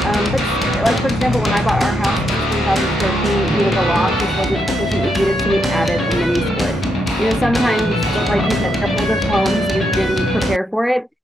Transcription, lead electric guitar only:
3.74 B4
4.08 A4
4.19 F#5
4.56 E5
5.04 D5
5.16 C#5
5.51 D5
6.00 C#5
6.11 B4
7.55 B4
7.92 A4
8.04 F#5
8.40 E5
8.87 D5
8.99 C#5
9.33 D5
9.81 C#5
9.93 B4

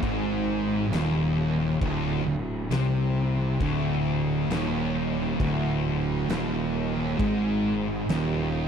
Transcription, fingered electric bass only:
0.03 G#1
0.91 D#1
1.81 D1
2.25 D1
2.69 C2
3.60 D1
4.50 D#1
5.40 D1
6.29 D#1
7.19 G#1
8.09 D#1

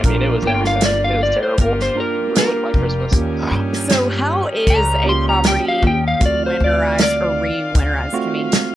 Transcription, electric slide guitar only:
0.47 G5
0.67 F5
0.85 D5
1.04 F5
1.23 D5
1.43 C5
1.61 A#4
1.82 C5
2.00 A#4
2.38 A#4
4.70 A#5
5.09 C6
5.29 A#5
5.47 G5
5.68 F5
5.87 G5
6.08 F5
6.26 D5
6.46 C5
6.64 D5
7.03 D5

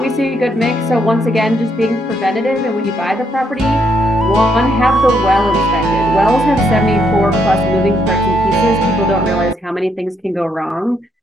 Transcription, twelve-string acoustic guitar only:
Already playing: E3 B3 F#4 G#4
0.61 E3 G#3 B3 C#4 G#4
1.35 G#3 B3 C#4 G#4
1.81 B3 C#4 G#4
2.10 G#3 B3 C#4 G#4
2.56 B3 C#4 G#4
2.84 G#3 B3 C#4 G#4
3.60 A3 C#4 E4 B4
4.34 A3 C#4 E4 B4
5.09 A3 C#4 E4 B4
5.54 C#4 E4 B4
5.83 A3 C#4 E4 B4
6.29 C#4 E4 B4
6.58 F#2 C#3 E3 A3 C#4 A4
7.32 F#2 C#3 E3 A3 C#4 A4
8.06 E3 A3 C#4 A4
8.52 E3 A3 C#4 A4
8.81 F#2 C#3 E3 A3 C#4 A4
9.26 E3 A3 C#4 A4

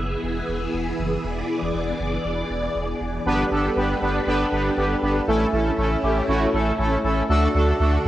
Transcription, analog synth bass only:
0.00 F#1
0.23 E1
0.49 E1
0.74 E1
0.99 F#1
1.24 E1
1.62 E1
1.75 E1
2.00 F#1
2.25 E1
2.50 E1
2.76 E1
3.01 E1
3.26 G1
3.51 G1
3.76 G1
4.02 G1
4.27 G1
4.52 G1
4.77 G1
5.03 G1
5.28 A1
5.53 A1
5.78 A1
6.03 A1
6.28 A1
6.54 A1
6.79 A1
7.04 A1
7.29 D2
7.55 D2
7.80 D2

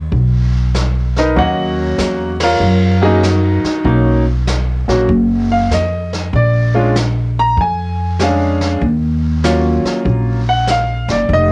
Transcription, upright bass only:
0.12 B1
1.36 D#2
1.98 E2
2.60 F#2
3.64 muted upright bass stroke
3.84 B1
4.88 A#1
5.09 F#1
5.71 F2
6.33 A#1
7.57 F2
8.81 D#2
9.85 muted upright bass stroke
10.05 A#1
11.08 F#1
11.29 F1

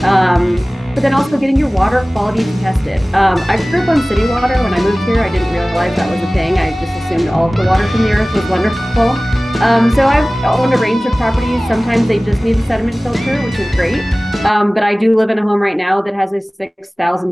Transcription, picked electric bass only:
Already playing: B2
0.36 A2
0.57 B1
0.95 B1
1.56 D2
1.77 E2
2.15 B1
2.37 B1
2.75 D2
2.97 F#1
3.35 A1
3.56 B1
3.94 F#1
4.17 F#1
4.55 F#2
5.15 E2
5.36 A1
5.96 F#2
6.34 C#2
6.55 F#1
7.15 A1
7.74 B1
8.13 D2
8.35 E2
8.72 B1
8.95 B1
9.33 B2
9.93 A2
10.14 B1
10.53 B1
11.13 D2
11.34 E2
11.73 B1
11.94 B1
12.33 D2
12.54 F#1
12.92 A1
13.14 B1
13.52 F#1
13.74 F#1
14.12 F#2

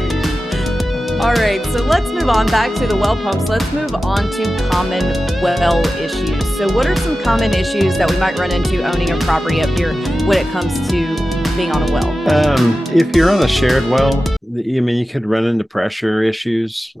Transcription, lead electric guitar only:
Already playing: G#4
0.10 A4
0.52 B4
0.80 B4
1.64 G#4
4.17 A4
4.58 B4
5.00 C#5
5.29 C#5
6.12 F#4
6.34 A4
6.40 G#4
6.83 B4
7.25 C#5
7.52 C#5
8.36 G#4
8.65 F#4
9.07 G#4
9.63 F#4
9.77 F#4
10.05 D#4
10.68 C#4
10.89 E4
13.15 F#4
13.57 G#4
13.99 A4
14.27 A4

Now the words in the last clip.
All right. So let's move on back to the well pumps. Let's move on to common well issues. So, what are some common issues that we might run into owning a property up here when it comes to being on a well? Um, if you're on a shared well, I mean, you could run into pressure issues,